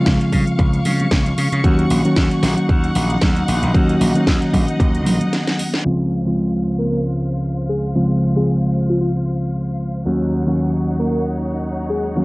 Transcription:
0.00 1.61 C#3 medium
0.00 1.61 F3 medium
0.00 1.61 G#3 medium
0.00 1.62 C4 medium
0.00 1.62 F4 medium
0.00 1.60 F5 medium
0.00 3.71 C#6 medium
0.06 0.17 C#2 loud
0.06 kick loud
0.06 snare loud
0.06 closed hi-hat medium
0.21 closed hi-hat soft
0.32 0.43 C#3 loud
0.32 kick medium
0.32 open hi-hat medium
0.32 low conga medium
0.47 closed hi-hat soft
0.59 0.79 C#2 medium
0.59 kick loud
0.59 closed hi-hat medium
0.73 closed hi-hat soft
0.85 1.06 C#3 medium
0.85 open hi-hat medium
0.85 low conga medium
1.00 closed hi-hat soft
1.00 high conga medium
1.00 low conga medium
1.11 1.32 C#2 medium
1.11 kick loud
1.11 snare loud
1.11 closed hi-hat medium
1.26 closed hi-hat soft
1.38 1.49 C#3 medium
1.38 open hi-hat medium
1.52 1.61 C#3 medium
1.52 closed hi-hat soft
1.64 1.84 D#2 loud
1.64 2.01 D#3 medium
1.64 2.01 F#3 medium
1.64 2.02 A#3 medium
1.64 2.02 C#4 medium
1.64 5.81 D#4 medium
1.64 2.02 F#4 loud
1.64 5.81 F#5 medium
1.64 kick loud
1.64 closed hi-hat medium
1.79 closed hi-hat soft
1.90 2.01 A#1 medium
1.90 open hi-hat medium
2.04 3.71 D#3 medium
2.04 3.72 F#3 medium
2.04 3.72 A#3 medium
2.04 3.72 C#4 medium
2.04 3.72 F#4 medium
2.04 closed hi-hat soft
2.17 2.27 D#2 loud
2.17 kick loud
2.17 snare loud
2.17 closed hi-hat medium
2.31 closed hi-hat soft
2.43 2.54 A#1 loud
2.43 snare medium
2.43 open hi-hat medium
2.43 low conga medium
2.58 closed hi-hat soft
2.69 2.90 D#2 medium
2.69 kick loud
2.69 closed hi-hat medium
2.84 closed hi-hat soft
2.95 3.16 A#1 loud
2.95 open hi-hat medium
3.10 closed hi-hat soft
3.10 high conga medium
3.22 3.42 D#2 medium
3.22 kick loud
3.22 snare loud
3.22 closed hi-hat medium
3.22 low conga medium
3.36 closed hi-hat soft
3.48 3.59 A#1 medium
3.48 open hi-hat medium
3.63 3.72 A#1 medium
3.63 closed hi-hat soft
3.74 3.95 D#2 loud
3.74 4.12 D#3 medium
3.74 4.12 F#3 medium
3.74 4.12 A#3 medium
3.74 4.12 C#4 medium
3.74 4.12 F#4 loud
3.74 5.83 D#5 medium
3.74 kick loud
3.74 closed hi-hat medium
3.89 closed hi-hat soft
4.01 4.12 A#1 medium
4.01 open hi-hat loud
4.14 5.82 D#3 medium
4.14 5.82 F#3 medium
4.14 5.82 A#3 medium
4.14 5.83 C#4 medium
4.14 5.83 F#4 medium
4.14 muted slap bass stroke soft
4.14 closed hi-hat soft
4.27 4.38 D#2 loud
4.27 kick loud
4.27 snare loud
4.27 closed hi-hat medium
4.42 closed hi-hat soft
4.53 4.64 A#1 loud
4.53 kick medium
4.53 open hi-hat medium
4.53 low conga medium
4.68 closed hi-hat soft
4.80 5.06 D#2 loud
4.80 kick loud
4.80 closed hi-hat medium
4.95 closed hi-hat soft
5.06 5.17 A#1 loud
5.06 open hi-hat medium
5.06 low conga medium
5.21 muted slap bass stroke soft
5.21 closed hi-hat soft
5.21 high conga medium
5.21 low conga medium
5.33 snare medium
5.33 closed hi-hat medium
5.47 snare medium
5.47 closed hi-hat soft
5.59 open hi-hat medium
5.59 high conga medium
5.74 snare medium
5.85 10.04 C#2 medium
5.85 6.22 C#3 medium
5.85 6.22 F3 medium
5.85 6.22 G#3 medium
5.85 6.23 C4 medium
5.85 6.23 F4 medium
5.85 10.02 C5 medium
5.85 10.02 F5 medium
6.25 7.92 C#3 medium
6.25 7.93 F3 medium
6.25 7.93 G#3 medium
6.25 7.93 C4 medium
6.25 7.93 F4 medium
6.79 6.86 A#4 medium
6.91 7.00 A#4 medium
7.69 7.86 G#4 medium
7.95 8.33 C#3 medium
7.95 8.33 F3 medium
7.95 8.33 G#3 medium
7.95 8.33 C4 medium
7.95 8.33 F4 medium
8.35 10.03 C#3 medium
8.35 10.03 F3 medium
8.35 10.03 G#3 medium
8.35 10.04 C4 medium
8.35 10.04 F4 medium
8.35 8.50 G#4 medium
8.89 8.97 F4 medium
9.01 9.10 F4 medium
10.05 12.24 D#2 medium
10.05 10.43 D#3 medium
10.05 10.43 F#3 medium
10.05 10.43 A#3 medium
10.05 10.44 C#4 medium
10.05 12.24 D#4 medium
10.05 10.44 F#4 medium
10.05 12.24 C#5 medium
10.05 12.24 F#5 medium
10.46 12.13 D#3 medium
10.46 12.14 F#3 medium
10.46 12.14 A#3 medium
10.46 12.14 C#4 medium
10.46 12.14 F#4 medium
10.99 11.07 A#4 medium
11.11 11.20 A#4 medium
11.90 12.06 G#4 medium
12.16 12.24 D#3 medium
12.16 12.24 F#3 medium
12.16 12.24 A#3 medium
12.16 12.24 C#4 medium
12.16 12.24 F#4 medium

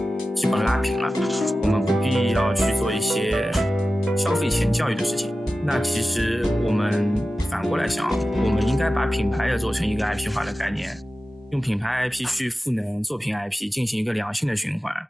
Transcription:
0.00 0.42 G3 medium
0.00 0.38 B3 medium
0.00 0.38 F4 soft
0.00 0.38 A4 medium
0.00 0.39 A4 medium
0.19 closed hi-hat soft
0.43 1.11 G3 medium
0.43 1.11 B3 soft
0.43 1.11 E4 medium
0.43 cross-stick medium
0.43 closed hi-hat soft
0.66 0.89 C2 medium
0.66 1.60 C3 medium
0.66 kick soft
0.66 closed hi-hat soft
0.91 closed hi-hat soft
1.15 1.83 G3 soft
1.15 1.83 B3 medium
1.15 1.83 E4 medium
1.15 1.39 F4 medium
1.15 cross-stick medium
1.15 closed hi-hat soft
1.40 1.63 D#4 medium
1.40 closed hi-hat soft
1.63 2.56 G2 medium
1.63 2.55 G2 medium
1.63 kick soft
1.63 closed hi-hat soft
1.67 1.88 E4 medium
1.87 2.55 G3 medium
1.87 2.55 B3 medium
1.87 2.55 E4 medium
1.87 2.11 G4 medium
1.87 cross-stick medium
1.87 closed hi-hat soft
2.11 closed hi-hat soft
2.15 2.36 B4 medium
2.35 2.59 D5 medium
2.35 kick medium
2.35 closed hi-hat soft
2.58 2.81 C2 medium
2.58 3.52 C3 medium
2.58 3.23 G3 medium
2.58 3.23 B3 medium
2.58 3.23 E4 medium
2.58 2.83 E5 medium
2.58 kick medium
2.58 cross-stick soft
2.58 closed hi-hat soft
2.83 3.07 G4 medium
2.83 closed hi-hat soft
3.07 3.32 B4 medium
3.07 closed hi-hat soft
3.31 3.55 D5 medium
3.31 kick soft
3.31 closed hi-hat soft
3.55 4.47 G2 medium
3.55 4.49 G2 medium
3.55 4.23 G3 medium
3.55 4.23 B3 medium
3.55 4.23 E4 medium
3.55 4.01 E5 medium
3.55 kick medium
3.55 cross-stick soft
3.55 closed hi-hat soft
3.79 closed hi-hat soft
4.03 closed hi-hat soft
4.07 4.28 B4 medium
4.27 4.95 G#3 medium
4.27 4.95 D4 medium
4.27 4.96 F4 medium
4.27 4.73 A#4 medium
4.27 cross-stick medium
4.27 closed hi-hat soft
4.51 4.73 A#1 medium
4.51 5.45 A#2 medium
4.51 kick soft
4.51 closed hi-hat soft
4.75 closed hi-hat soft
4.98 5.67 G#3 soft
4.98 5.67 D4 medium
4.98 5.68 F4 medium
4.98 cross-stick medium
4.98 closed hi-hat soft
5.23 closed hi-hat soft
5.47 6.39 F2 medium
5.47 6.41 F3 medium
5.47 kick soft
5.47 closed hi-hat soft
5.71 6.40 G#3 medium
5.71 6.40 D4 medium
5.71 6.40 F4 medium
5.71 cross-stick medium
5.71 closed hi-hat soft
5.95 closed hi-hat soft
6.19 kick soft
6.19 closed hi-hat soft
6.43 6.66 A#1 medium
6.43 7.37 A#2 soft
6.43 6.87 G#3 soft
6.43 6.87 D4 medium
6.43 6.87 F4 medium
6.43 kick soft
6.43 cross-stick soft
6.43 closed hi-hat soft
6.68 closed hi-hat soft
6.91 7.59 G#3 soft
6.91 7.60 D4 soft
6.91 7.60 F4 soft
6.91 closed hi-hat soft
7.15 kick soft
7.15 closed hi-hat soft
7.38 7.84 F2 medium
7.38 8.32 F3 soft
7.38 kick soft
7.38 cross-stick soft
7.38 closed hi-hat soft
7.63 8.07 G#3 medium
7.63 8.08 D4 medium
7.63 8.08 F4 medium
7.63 closed hi-hat soft
7.87 8.09 D2 medium
7.87 closed hi-hat soft
8.09 8.33 C2 medium
8.09 8.34 G3 medium
8.09 8.35 B3 medium
8.09 8.36 E4 medium
8.09 cross-stick medium
8.09 closed hi-hat soft
8.32 12.36 C2 medium
8.32 12.38 C3 medium
8.32 12.41 G3 medium
8.32 12.42 B3 medium
8.38 12.44 E4 medium

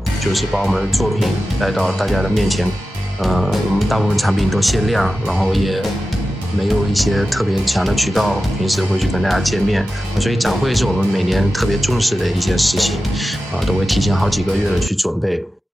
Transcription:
0.06 0.26 G1 loud
0.06 kick loud
0.06 crash loud
0.06 crash medium
0.35 0.55 G1 medium
0.35 crash medium
0.64 1.02 G1 medium
0.64 crash medium
0.93 kick medium
0.93 crash soft
1.21 1.41 G1 medium
1.21 snare loud
1.21 crash medium
1.50 1.70 C2 medium
1.50 kick medium
1.50 crash medium
1.79 1.98 G2 medium
1.79 crash medium
2.08 2.27 G1 medium
2.08 kick medium
2.08 crash medium
2.36 2.74 G1 medium
2.36 kick loud
2.36 crash loud
2.66 crash medium
2.94 3.13 G1 medium
2.94 crash medium
3.24 3.43 G1 medium
3.24 kick medium
3.24 crash soft
3.51 3.89 G1 loud
3.51 snare loud
3.51 crash medium
3.81 kick medium
3.81 crash medium
4.09 4.28 D2 medium
4.09 crash medium
4.39 4.58 D2 medium
4.39 kick medium
4.39 crash medium
4.68 4.87 F1 loud
4.68 kick loud
4.68 crash medium
4.96 5.15 F1 medium
4.96 crash soft
5.24 5.62 F1 medium
5.24 crash medium
5.55 kick medium
5.55 crash medium
5.83 6.02 F1 medium
5.83 snare loud
5.83 crash medium
6.13 6.31 A#1 medium
6.13 kick loud
6.13 crash medium
6.41 6.60 F2 medium
6.41 crash medium
6.70 6.89 F1 medium
6.70 kick medium
6.70 crash medium
6.99 7.37 C2 loud
6.99 kick loud
6.99 crash medium
7.28 crash medium
7.57 7.76 C2 medium
7.57 crash medium
7.86 8.05 C2 medium
7.86 kick medium
7.86 crash medium
8.15 8.52 C2 medium
8.15 snare loud
8.15 crash medium
8.44 kick medium
8.44 crash medium
8.74 8.92 G2 medium
8.74 crash medium
9.02 9.20 F1 medium
9.02 kick medium
9.02 crash medium
9.31 9.49 G1 loud
9.31 kick loud
9.31 crash medium
9.60 9.78 G1 loud
9.60 crash soft
9.88 10.25 G1 medium
9.88 crash medium
10.03 snare soft
10.16 kick medium
10.16 crash soft
10.45 10.64 G1 loud
10.45 snare loud
10.45 crash medium
10.74 10.93 C2 medium
10.74 kick medium
10.74 crash medium
11.03 11.22 G2 medium
11.03 crash medium
11.32 11.51 G1 medium
11.32 kick medium
11.32 crash medium
11.60 11.98 G1 loud
11.60 kick loud
11.60 crash medium
11.90 crash medium
12.19 12.37 G1 medium
12.19 crash medium
12.35 snare soft
12.47 12.66 G1 medium
12.47 kick medium
12.47 crash medium
12.76 13.13 G1 medium
12.76 snare loud
12.76 crash medium
13.05 kick medium
13.05 crash medium
13.33 13.52 D2 medium
13.33 crash medium
13.62 13.81 E1 medium
13.62 kick medium
13.62 crash medium
13.91 14.10 F1 loud
13.91 kick loud
13.91 crash medium
14.19 14.39 F1 loud
14.19 crash medium
14.49 14.86 F1 medium
14.49 crash medium
14.64 snare soft
14.77 kick medium
14.77 crash soft

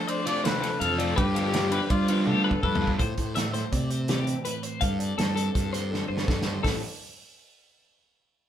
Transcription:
0.00 0.81 F3 medium
0.00 1.15 A3 medium
0.00 0.63 F4 medium
0.00 0.11 A4 medium
0.07 1.15 D4 medium
0.07 0.26 C5 medium
0.07 0.44 D5 medium
0.07 ride medium
0.26 0.43 F3 medium
0.26 0.44 A3 medium
0.26 0.44 C4 medium
0.26 0.44 F4 medium
0.26 1.18 A4 medium
0.26 0.47 D5 loud
0.26 ride medium
0.44 1.15 C3 medium
0.44 0.68 F3 medium
0.44 0.68 A3 medium
0.44 0.68 C4 medium
0.44 0.69 F4 medium
0.44 0.83 B4 medium
0.44 0.62 C5 medium
0.44 snare loud
0.44 ride loud
0.62 1.15 F4 medium
0.62 0.80 A4 medium
0.62 snare soft
0.62 ride medium
0.80 1.11 F2 loud
0.80 0.99 E3 medium
0.80 1.19 A4 loud
0.80 0.98 F5 medium
0.80 ride loud
0.98 1.17 F3 medium
0.98 1.18 F3 medium
0.98 1.17 A3 medium
0.98 1.17 C4 medium
0.98 1.17 F4 medium
0.98 1.16 D5 medium
0.98 ride medium
1.16 1.78 G2 medium
1.16 2.80 G3 medium
1.16 1.70 D4 medium
1.16 1.34 F4 medium
1.16 1.90 G4 medium
1.16 1.35 B4 medium
1.16 kick loud
1.16 ride loud
1.35 1.52 D3 medium
1.35 1.52 F3 loud
1.35 1.53 B3 loud
1.35 1.53 F4 loud
1.35 1.53 F4 medium
1.35 1.72 G4 medium
1.35 ride medium
1.53 1.77 D3 medium
1.53 1.77 F3 medium
1.53 1.77 B3 medium
1.53 1.71 F4 medium
1.53 1.77 F4 medium
1.53 snare loud
1.53 ride loud
1.72 1.89 D4 medium
1.72 2.45 F4 medium
1.72 1.90 B4 medium
1.72 ride medium
1.90 2.51 G3 medium
1.90 2.08 D4 medium
1.90 2.28 F4 medium
1.90 2.08 D5 medium
1.90 kick loud
1.90 ride medium
2.08 2.26 D3 medium
2.08 2.26 F3 medium
2.08 2.27 B3 medium
2.08 2.97 D4 medium
2.08 2.26 F4 medium
2.08 2.26 B4 medium
2.08 ride medium
2.26 2.63 D3 medium
2.26 2.50 D3 medium
2.26 2.50 F3 medium
2.26 2.51 B3 medium
2.26 2.51 F4 medium
2.26 2.44 G4 medium
2.26 2.65 A4 medium
2.26 high tom medium
2.44 2.98 F4 medium
2.44 2.62 B4 medium
2.51 kick medium
2.63 2.93 G2 medium
2.63 2.81 F3 medium
2.63 2.99 A4 medium
2.63 2.91 B4 medium
2.63 kick loud
2.75 floor tom loud
2.82 3.00 D3 medium
2.82 3.00 F3 medium
2.82 2.99 G3 medium
2.82 3.00 B3 medium
2.82 3.00 F4 medium
2.87 kick medium
2.99 4.45 A2 medium
2.99 3.14 A2 medium
2.99 3.35 G4 medium
2.99 3.35 C5 medium
2.99 kick loud
2.99 closed hi-hat medium
3.18 3.63 A2 medium
3.18 3.26 A4 medium
3.18 kick medium
3.18 closed hi-hat medium
3.26 4.08 B4 medium
3.35 3.46 E4 medium
3.35 3.53 E5 medium
3.35 snare loud
3.35 closed hi-hat loud
3.46 3.90 G4 medium
3.54 4.83 A3 medium
3.54 3.72 C5 medium
3.54 snare soft
3.54 closed hi-hat medium
3.72 4.33 C3 medium
3.72 4.28 C4 medium
3.72 3.90 D5 medium
3.72 kick medium
3.72 closed hi-hat medium
3.90 4.47 G4 medium
3.90 4.09 C5 medium
3.90 closed hi-hat medium
4.08 4.79 E3 medium
4.08 4.44 G4 medium
4.08 4.64 B4 medium
4.08 snare loud
4.08 closed hi-hat medium
4.27 5.37 C4 medium
4.27 closed hi-hat medium
4.45 4.82 A2 medium
4.45 4.55 E4 medium
4.45 4.63 B4 medium
4.45 closed hi-hat medium
4.55 4.82 G4 soft
4.63 4.80 B4 medium
4.63 4.82 C5 medium
4.63 closed hi-hat medium
4.81 5.12 G2 loud
4.81 6.28 G3 medium
4.81 5.00 A4 medium
4.81 4.99 F5 medium
4.81 kick loud
4.81 closed hi-hat medium
4.99 5.19 A4 medium
4.99 5.18 D5 medium
4.99 closed hi-hat medium
5.18 5.49 G2 medium
5.18 5.34 A4 medium
5.18 5.74 A4 medium
5.18 snare loud
5.18 closed hi-hat medium
5.36 6.66 C4 medium
5.36 5.72 A4 medium
5.36 closed hi-hat medium
5.55 6.01 G2 medium
5.55 6.10 F4 medium
5.55 kick loud
5.55 closed hi-hat medium
5.73 5.92 A4 medium
5.73 5.91 C5 medium
5.73 snare soft
5.73 closed hi-hat medium
5.91 6.65 D3 medium
5.91 6.08 A4 medium
5.91 6.29 C5 medium
5.91 snare medium
6.08 6.25 G2 medium
6.08 6.63 F4 medium
6.08 6.27 C5 medium
6.17 snare medium
6.27 6.58 G2 medium
6.27 6.66 G3 medium
6.27 6.45 A4 medium
6.27 6.46 A4 medium
6.27 kick loud
6.27 snare medium
6.42 6.63 C5 medium
6.42 snare medium
6.47 6.68 A4 medium
6.63 6.81 A1 medium
6.63 6.81 A2 medium
6.63 6.82 A3 medium
6.63 6.82 C4 medium
6.63 6.81 A4 medium
6.63 kick medium
6.63 snare medium
6.63 open hi-hat medium
6.68 6.82 G4 medium
6.68 6.83 B4 medium

